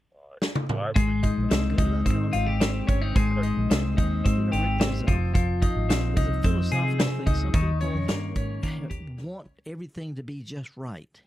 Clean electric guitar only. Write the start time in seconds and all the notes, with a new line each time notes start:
0.96 G#3
1.23 D#4
1.50 C4
1.78 D#4
2.06 C4
2.33 F4
2.46 G4
2.60 C4
2.87 C#4
3.02 D#4
3.16 G#3
3.43 D#4
3.70 C4
3.97 D#4
4.25 C4
4.52 G4
4.80 C4
5.07 F3
5.34 F3
5.62 D#4
5.89 C4
6.17 D#4
6.44 C4
6.72 G#4
6.99 C4
7.26 D#4
7.54 D#3
7.81 C#4
8.08 A#3
8.36 C#4
8.63 A#3
8.90 G4
9.17 A#3
9.45 C#4